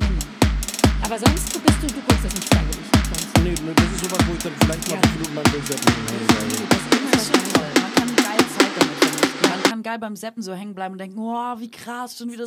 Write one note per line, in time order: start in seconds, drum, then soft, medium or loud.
0.21 closed hi-hat medium
0.42 kick medium
0.42 snare soft
0.42 closed hi-hat medium
0.63 closed hi-hat soft
0.68 closed hi-hat medium
0.74 closed hi-hat soft
0.79 closed hi-hat medium
0.84 kick medium
0.84 snare soft
0.84 closed hi-hat medium
1.05 closed hi-hat medium
1.26 kick loud
1.26 snare soft
1.26 closed hi-hat medium
1.37 closed hi-hat medium
1.47 closed hi-hat medium
1.50 closed hi-hat medium
1.54 closed hi-hat medium
1.68 kick medium
1.68 snare medium
1.68 closed hi-hat medium
1.89 closed hi-hat medium
2.10 kick loud
2.10 snare medium
2.10 closed hi-hat medium
2.31 closed hi-hat soft
2.36 closed hi-hat medium
2.42 closed hi-hat soft
2.47 closed hi-hat medium
2.52 kick medium
2.52 snare medium
2.52 closed hi-hat medium
2.73 closed hi-hat medium
2.94 kick medium
2.94 snare medium
2.94 closed hi-hat medium
3.05 closed hi-hat medium
3.15 closed hi-hat soft
3.18 closed hi-hat medium
3.21 closed hi-hat medium
3.35 kick loud
3.35 snare medium
3.35 closed hi-hat medium
3.56 closed hi-hat medium
3.77 kick medium
3.77 snare medium
3.77 closed hi-hat medium
3.98 closed hi-hat soft
4.04 closed hi-hat medium
4.10 closed hi-hat soft
4.15 closed hi-hat medium
4.19 kick medium
4.19 snare medium
4.19 closed hi-hat medium
4.40 closed hi-hat medium
4.61 kick medium
4.61 snare medium
4.61 closed hi-hat medium
4.73 closed hi-hat medium
4.82 closed hi-hat soft
4.86 closed hi-hat medium
4.89 closed hi-hat medium
5.03 kick loud
5.03 snare medium
5.03 closed hi-hat medium
5.24 closed hi-hat medium
5.45 kick medium
5.45 snare medium
5.45 closed hi-hat medium
5.66 closed hi-hat soft
5.72 closed hi-hat medium
5.77 closed hi-hat soft
5.82 closed hi-hat medium
5.87 kick medium
5.87 snare medium
5.87 closed hi-hat medium
6.08 closed hi-hat medium
6.29 kick loud
6.29 snare medium
6.29 closed hi-hat medium
6.40 closed hi-hat medium
6.50 closed hi-hat soft
6.54 closed hi-hat medium
6.57 closed hi-hat medium
6.71 kick loud
6.71 snare medium
6.71 closed hi-hat medium
6.92 snare medium
6.92 closed hi-hat medium
7.13 kick medium
7.13 snare medium
7.13 closed hi-hat medium
7.34 snare medium
7.34 closed hi-hat soft
7.40 closed hi-hat medium
7.45 closed hi-hat soft
7.50 closed hi-hat medium
7.55 kick loud
7.55 snare medium
7.55 closed hi-hat medium
7.76 snare medium
7.76 closed hi-hat medium
7.97 kick loud
7.97 snare medium
7.97 closed hi-hat medium
8.08 closed hi-hat medium
8.18 snare medium
8.18 closed hi-hat soft
8.22 closed hi-hat medium
8.25 closed hi-hat medium
8.39 kick medium
8.39 snare medium
8.39 closed hi-hat medium
8.60 snare medium
8.60 closed hi-hat medium
8.81 kick medium
8.81 snare medium
8.81 closed hi-hat medium
9.02 snare medium
9.02 closed hi-hat soft
9.07 closed hi-hat medium
9.13 closed hi-hat soft
9.18 closed hi-hat medium
9.23 kick loud
9.23 snare medium
9.23 closed hi-hat medium
9.44 snare medium
9.44 closed hi-hat medium
9.65 kick loud
9.65 snare medium
9.65 closed hi-hat medium